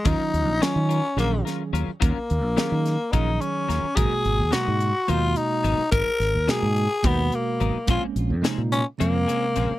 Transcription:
<<
  \new Staff \with { instrumentName = "Tenor saxophone" } { \time 7/8 \key aes \mixolydian \tempo 4 = 107 ees'4 des'4 bes8 r4 | bes2 ees'8 des'4 | aes'4 ges'4 f'8 ees'4 | bes'4 aes'4 ces'8 bes4 |
f'8 r4 des'8 bes4. | }
  \new Staff \with { instrumentName = "Clean electric guitar" } { \time 7/8 \key aes \mixolydian <ges des' f' bes'>8 r8 <ges des' f' bes'>8 <des' f' bes'>8 <ges des' f' bes'>8 <des' f' bes'>8 <ges des' f' bes'>8 | <ges des' f' bes'>8 r8 <ges des' f' bes'>8 r8 <ges des' f' bes'>8 r8 <ges des' f' bes'>8 | <ges ces' ees' bes'>8 r8 <ges ces' ees' bes'>8 r8 <ges ces' ees' bes'>8 r8 <ges ces' ees' bes'>8 | <ges ces' ees' bes'>8 r8 <ges ces' ees' bes'>8 r8 <ges ces' ees' bes'>8 r8 <ges ces' ees' bes'>8 |
<f c' des' aes'>8 r8 <f c' des' aes'>8 r8 <f c' des' aes'>8 <c' des' aes'>8 <f c' des' aes'>8 | }
  \new Staff \with { instrumentName = "Tine electric piano" } { \time 7/8 \key aes \mixolydian <ees ges des' f'>4 <ees ges des' f'>8 r8 <ees ges des' aes'>4. | r4 <ees ges des' aes'>8 r8 <ees ges des' aes'>4. | <ces aes bes ges'>4 <ces aes bes ges'>8 r8 <ces aes bes ges'>4. | r4 <ces aes bes ges'>8 r8 <ces aes bes ges'>4. |
<aes bes c' des'>4 <c aes bes ees'>8 r8 <c aes bes c'>4. | }
  \new Staff \with { instrumentName = "Fingered electric bass" } { \clef bass \time 7/8 \key aes \mixolydian ees,16 r16 ees,16 bes,,16 r16 ees8 r16 bes,,8 r8 ees,16 r16 | ees,16 r16 ees,16 bes,,16 r16 ees8 r16 bes,,8 r8 ees,16 r16 | aes,,16 r16 aes,,16 ees,16 r16 aes,8 r16 ees,8 r8 aes,,16 r16 | aes,,16 r16 aes,,16 ees,16 r16 aes,8 r16 ees,8 r8 aes,,16 r16 |
bes,,16 r16 bes,,16 f,16 r16 bes,8 r16 f,8 r8 bes,,16 r16 | }
  \new DrumStaff \with { instrumentName = "Drums" } \drummode { \time 7/8 <hh bd>8 hh8 <hh sn>8 hh8 hh8 <hh sn>8 hh8 | <hh bd>8 hh8 <hh sn>8 <hh sn>8 <hh bd>8 hh8 <hh sn>8 | <hh bd>8 hh8 <hh sn>8 hh8 hh8 hh8 hh8 | <hh bd>8 <hh sn>8 <hh sn>8 hh8 <hh bd>8 hh8 hh8 |
<hh bd>8 hh8 <hh sn>8 hh8 hh8 hh8 hh8 | }
>>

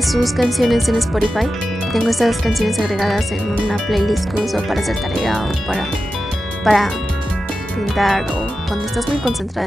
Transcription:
<<
  \new Staff \with { instrumentName = "Clean electric guitar" } { \time 4/4 \key d \lydian \tempo 4 = 153 cis''4 b'8 d''4 r8 b'4 | b'8 e''8 d''8 b'8 d''8 b'8 gis'8 b'8 | cis''4 b'8 d''4 r8 b'4 | a'8 d''8 cis''8 a'8 cis''8 a'8 gis'8 b'8 |
cis''4 a'8 cis''4 r8 a'4 | b'8 e''8 cis''8 a'8 cis''8 b'8 gis'8 b'8 | }
  \new Staff \with { instrumentName = "Clean electric guitar" } { \time 4/4 \key d \lydian << { d'4 gis4 b4. d'16 e'16~ | e'8 b4 d'16 e'16 e'4 b8 d'16 e'16~ | e'8 b4 e'8 e'4 b8 d'16 e'16 | e'4 a4 cis'8 d'16 e'8. a8 |
e'4 a4 cis'8 e'4 a8 | <e b cis' fis'>4 b4 cis'8 fis'4 b8 | } \\ { e,4. e4 d,8 e,8 fis,8~ | fis,4 d4. fis,4 fis,8~ | fis,4 d4. fis,4 fis,8 | fis,4. fis4. cis4 |
fis,4. fis4. cis4 | a,4. e4. e,4 | } >> }
  \new Staff \with { instrumentName = "Fingered electric bass" } { \clef bass \time 4/4 \key d \lydian e,8. e,16 r16 e,16 r16 b,,8 r16 e16 r16 e,16 r16 fis,16 r16 | fis,8. fis,16 r16 fis,16 r16 a,,8 r16 fis16 r16 fis,16 r16 fis,16 r16 | fis,8. fis,16 r16 fis,16 r16 a,,8 r16 fis16 r16 fis,16 r16 fis,16 r16 | fis,8. fis,16 r16 fis,16 r16 cis,8 r16 fis16 r16 fis,16 r16 fis,16 r16 |
fis,8. fis,16 r16 fis,16 r16 cis,8 r16 fis16 r16 fis,16 r16 fis,16 r16 | a,,8. a,,16 r16 a,,16 r16 e,8 r16 a,16 r16 a,,16 r16 a,,16 r16 | }
  \new DrumStaff \with { instrumentName = "Drums" } \drummode { \time 4/4 <hh bd>8 hh8 <hh sn>8 hh8 <hh bd>16 sn16 <hh bd>8 <hh sn>8 <hh bd>8 | hh8 hh8 <hh sn>8 hh8 <hh bd>16 sn16 hh8 <hh sn>8 hh8 | <hh bd>8 hh8 <hh sn>8 hh8 <hh bd>8 <hh bd>8 <hh sn>8 hh8 | <hh bd>8 hh8 <hh sn>8 hh8 <hh bd>8 hh8 <hh sn>8 hh8 |
<hh bd>8 hh8 <hh sn>8 hh8 <hh bd>16 sn16 <hh bd>8 <hh sn>8 hh8 | <hh bd>8 hh8 <hh sn>8 hh8 <hh bd>16 sn16 hh8 <hh sn>8 hh8 | }
>>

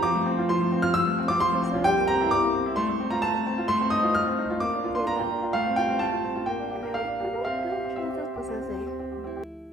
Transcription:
\new Staff \with { instrumentName = "Grand piano" } { \time 4/4 \key f \major \tempo 4 = 130 << { d'''4 c'''8. f'''16 e'''8. d'''16 c'''4 | g''8 bes''8 d'''4 c'''8. bes''16 a''4 | c'''8 ees'''8 f'''4 d'''8. c'''16 bes''4 | f''8 g''8 a''4 g''4 f''4 |
f''4 e''2~ e''8 r8 | } \\ { f16 a16 c'16 f'16 f16 a16 c'16 f'16 f16 a16 c'16 f'16 f16 a16 c'16 f'16 | g16 bes16 c'16 e'16 g16 bes16 c'16 e'16 a16 a16 c'16 f'16 a16 a16 c'16 f'16 | a16 c'16 ees'16 f'16 a16 c'16 ees'16 f'16 bes16 d'16 f'16 d'16 bes16 f'16 d'16 f'16 | a16 c'16 f'16 c'16 a16 f'16 c'16 f'16 bes16 d'16 g'16 bes'16 bes16 d'16 g'16 bes'16 |
c'16 c'16 g'16 c'16 c'16 g'16 c'16 g'16 c'16 c'16 g'16 c'16 c'16 g'16 c'16 g'16 | } >> }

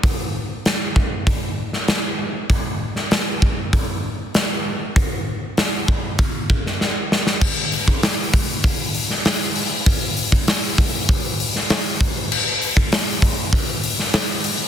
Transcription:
\new DrumStaff \with { instrumentName = "Drums" } \drummode { \time 4/4 \tempo 4 = 98 <hho bd>4 <hho sn>8 bd8 <hho bd>8. sn16 <hho sn>4 | <hho bd>8. sn16 <hho sn>8 bd8 <hho bd>4 <hho sn>4 | <hho bd>4 <hho sn>8 bd8 <hho bd>8 bd16 sn16 sn8 sn16 sn16 | <cymc bd>8 hho16 bd16 <hho sn>8 <hho bd>8 <hho bd>8 hho16 sn16 <hho sn>8 hho8 |
<hho bd>8 hho16 bd16 <hho sn>8 <hho bd>8 <hho bd>8 hho16 sn16 <hho sn>8 <hho bd>8 | cymc8 hho16 bd16 <hho sn>8 <hho bd>8 <hho bd>8 hho16 sn16 <hho sn>8 hho8 | }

